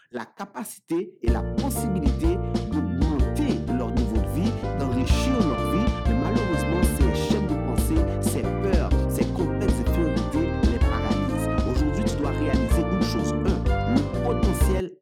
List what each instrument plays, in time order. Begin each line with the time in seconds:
1.27 fingered electric bass A#1, grand piano A#2 F4 A4 A#4 D5, tonewheel organ A#3 F4 D5, kick, closed hi-hat
1.57 fingered electric bass C2, snare, closed hi-hat
1.75 fingered electric bass D2, grand piano F4 A4 A#4 F5, closed hi-hat
2.05 fingered electric bass C2, kick, snare, closed hi-hat
2.23 fingered electric bass A#1, grand piano F4 A4 A#4 F5, kick, closed hi-hat
2.54 snare, closed hi-hat
2.71 fingered electric bass F2, tonewheel organ F5 A5, grand piano D6, closed hi-hat
3.01 tonewheel organ G5 A#5, grand piano A#5, kick, snare, closed hi-hat
3.19 fingered electric bass A#1, grand piano A#2 F4 G4 A4 D5, tonewheel organ A3 F4 G4 D5, kick, closed hi-hat
3.26 tonewheel organ A#3, grand piano A#4
3.49 fingered electric bass D2, snare, closed hi-hat
3.67 fingered electric bass A#1, grand piano F4 G4 A#4 F5, tonewheel organ G5, closed hi-hat
3.97 tonewheel organ A#4 D5, grand piano F5, kick, snare, closed hi-hat
4.15 fingered electric bass G1, grand piano G2 F4 G4 B4 D5 G5, tonewheel organ B3 F4 G4 D5, kick, closed hi-hat
4.44 horn section A3 A4, grand piano G5, snare, closed hi-hat
4.62 fingered electric bass G#1, horn section B3 D4 F4 B4, grand piano F4 G4 B4 F5 B5, snare
4.78 high tom
4.92 fingered electric bass A1, mid tom
5.01 floor tom
5.09 fingered electric bass A#1, grand piano A#2 A#3 D4 F4 A4 D5, tonewheel organ A#3 D4 F4 A4 C5, horn section D4 F4 A4 D5, kick, crash
5.15 tonewheel organ D5
5.39 fingered electric bass A1, snare, closed hi-hat
5.57 fingered electric bass C2, grand piano A#3 D4 F4 A4 D5, closed hi-hat
5.87 fingered electric bass A#1, kick, snare, closed hi-hat
6.04 fingered electric bass A1, grand piano A#3 D4 F4 A4 F5, horn section C4 F4 A4 C5, kick, closed hi-hat
6.35 snare, closed hi-hat
6.52 fingered electric bass C#2, grand piano A#3 D4 F4 A4 D5, closed hi-hat
6.82 fingered electric bass D2, kick, snare, closed hi-hat
6.99 fingered electric bass D#2, grand piano D#3 A#3 D4 G4 A#4 C5, tonewheel organ D#3 A#3 D4 G4 D5, horn section A#3 D4 G4 A#4, kick, closed hi-hat
7.06 grand piano D5
7.29 fingered electric bass D2, snare, closed hi-hat
7.48 fingered electric bass A#1, grand piano D#3 A#3 D4 G4 F5, horn section A3 D4 A4, closed hi-hat
7.78 fingered electric bass A1, kick, snare, closed hi-hat
7.96 fingered electric bass G1, grand piano G2 D4 F4 G4 B4 D5, tonewheel organ B3 D4 F4 G4 D5, kick, closed hi-hat
8.26 snare, closed hi-hat
8.43 fingered electric bass A#1, grand piano D4 F4 G4 B4 F5, tonewheel organ D5 B5 D6, closed hi-hat
8.72 fingered electric bass B1, tonewheel organ D5 F5, kick, snare, closed hi-hat
8.91 fingered electric bass C2, grand piano C3 C4 D#4 G4 A#4 C5, tonewheel organ A#3 C4 D#4 G4 C5, kick, closed hi-hat
9.20 fingered electric bass A#1, snare, closed hi-hat
9.38 fingered electric bass G1, horn section A#3 D#4 G4 A#4, grand piano C4 D#4 G4 A#4 C5, closed hi-hat
9.68 fingered electric bass A1, kick, snare, closed hi-hat
9.86 fingered electric bass A#1, grand piano C4 D#4 G4 A#4 D#5, horn section C4 D#4 G4 C5, kick, closed hi-hat
10.16 horn section D4 D5, snare, closed hi-hat
10.33 fingered electric bass D#1, grand piano C4 D#4 G4 A#4 C5, horn section C4 D#4 G4 C5, closed hi-hat
10.63 fingered electric bass E1, kick, snare, closed hi-hat
10.81 fingered electric bass F1, tonewheel organ A3 C4 D#4 F4 C5, grand piano C4 D#4 F4 A4 C5, horn section D4 A4 D5, kick, closed hi-hat
11.10 fingered electric bass G1, snare, closed hi-hat
11.27 fingered electric bass A1, grand piano C4 D#4 F4 A4 C5, horn section D#4 A4 C5 D#5, closed hi-hat
11.58 fingered electric bass G1, kick, snare, closed hi-hat
11.75 fingered electric bass F1, grand piano C4 D#4 F4 A4 C5, horn section C4 D#4 A4 C5, kick, closed hi-hat
12.05 horn section A#3 A#4, snare, closed hi-hat
12.22 fingered electric bass G#1, grand piano C4 D#4 F4 A4 C5, horn section C4 D#4 A4 C5, closed hi-hat
12.53 fingered electric bass A1, kick, snare, closed hi-hat
12.70 fingered electric bass A#1, grand piano A#2 A#3 D4 F4 A4 D5, tonewheel organ A#3 D4 F4 A4 C#5, horn section D4 F4 A4 D5, kick, closed hi-hat
12.76 tonewheel organ D5
13.01 fingered electric bass A1, snare, closed hi-hat
13.18 fingered electric bass D2, grand piano A#3 D4 F4 A4 D5, closed hi-hat
13.48 fingered electric bass A#1, kick, snare, closed hi-hat
13.64 fingered electric bass G1, grand piano G2 B3 D4 F4 G4 B4, tonewheel organ B3 D4 F4 G4 D5, horn section F4 B4 D5 F5, kick, closed hi-hat
13.96 horn section C4 C5, snare, closed hi-hat
14.13 fingered electric bass A#1, grand piano B3 D4 F4 G4 D5, horn section D4 F4 B4 D5, closed hi-hat
14.42 fingered electric bass B1, kick, snare, closed hi-hat
14.60 fingered electric bass C2, grand piano C3 A#3 C4 D#4 G4 A#4, tonewheel organ A#3 C4 D#4 G4 C5, horn section C4 D#4 G4 C5, kick, closed hi-hat